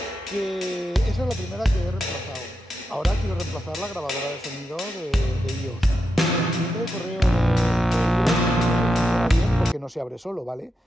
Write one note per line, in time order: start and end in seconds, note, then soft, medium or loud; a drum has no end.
0.27 closed hi-hat soft
0.61 closed hi-hat soft
0.96 kick medium
0.96 closed hi-hat soft
1.31 closed hi-hat soft
1.66 kick soft
1.66 closed hi-hat soft
2.01 closed hi-hat medium
2.35 closed hi-hat soft
2.70 closed hi-hat soft
3.05 kick medium
3.05 closed hi-hat medium
3.40 closed hi-hat soft
3.75 closed hi-hat soft
4.09 closed hi-hat medium
4.44 closed hi-hat soft
4.79 closed hi-hat soft
5.14 kick medium
5.14 closed hi-hat medium
5.49 closed hi-hat soft
5.83 kick medium
5.83 closed hi-hat soft
6.18 snare medium
6.18 closed hi-hat medium
6.53 closed hi-hat soft
6.87 closed hi-hat soft
7.22 9.27 A#1 medium
7.22 kick medium
7.22 closed hi-hat medium
7.57 closed hi-hat soft
7.92 closed hi-hat soft
8.27 snare medium
8.27 closed hi-hat medium
8.61 closed hi-hat soft
8.96 closed hi-hat soft
9.31 9.72 A#1 medium
9.31 kick medium
9.31 closed hi-hat medium
9.66 closed hi-hat medium